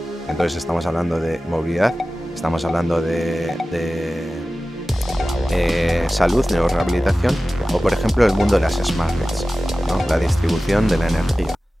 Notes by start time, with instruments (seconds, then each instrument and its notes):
Already playing: supersaw synth C#2 C#3 G#3 F4 G#4
0.29 low woodblock
0.40 low woodblock
1.69 supersaw synth D2 D3 F3 A#3
1.89 low woodblock
2.00 low woodblock
2.69 low woodblock
3.49 low woodblock
3.60 low woodblock
4.89 wobble bass F1, supersaw synth F4, kick, closed hi-hat, crash, impact
5.09 closed hi-hat, low woodblock
5.20 wobble bass C2, synth stab C4 F4 F5, low woodblock
5.29 closed hi-hat
5.49 wobble bass F#1, open hi-hat
5.69 detuned saw bass F1, snare, closed hi-hat
5.89 closed hi-hat, low woodblock
6.00 wobble bass G#1
6.09 closed hi-hat
6.20 wobble bass F1
6.29 open hi-hat
6.49 wobble bass F1, closed hi-hat
6.69 closed hi-hat, low woodblock
6.80 wobble bass C2, synth stab C4 F4 F5, kick, low woodblock
6.89 closed hi-hat
7.09 detuned saw bass F2, kick, open hi-hat
7.29 detuned saw bass F1, snare, closed hi-hat
7.49 closed hi-hat
7.60 wobble bass G#1
7.69 snare, closed hi-hat
7.80 wobble bass F1
7.89 open hi-hat
8.09 wobble bass F1, kick, closed hi-hat
8.29 closed hi-hat, low woodblock
8.40 wobble bass C2, synth stab C4 F4 F5, low woodblock
8.49 closed hi-hat
8.69 wobble bass F#1, open hi-hat
8.89 detuned saw bass F1, snare, closed hi-hat
9.09 closed hi-hat, low woodblock
9.20 wobble bass G#1
9.29 closed hi-hat
9.40 wobble bass F1
9.49 open hi-hat
9.69 wobble bass F1, closed hi-hat
9.89 closed hi-hat, low woodblock
10.00 wobble bass C2, synth stab C4 F4 F5, kick, low woodblock
10.09 closed hi-hat
10.29 detuned saw bass F2, kick, open hi-hat
10.49 detuned saw bass F1, snare, closed hi-hat
10.69 closed hi-hat
10.89 snare, closed hi-hat
11.09 detuned saw bass F1, open hi-hat
11.29 wobble bass F1, supersaw synth G#4, kick, closed hi-hat
11.49 closed hi-hat, low woodblock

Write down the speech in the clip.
Entonces estamos hablando de movilidad Estamos hablando de, eh, salud, neurorehabilitación o, por ejemplo, el mundo de las smart grids, ¿no? la distribución de la energía.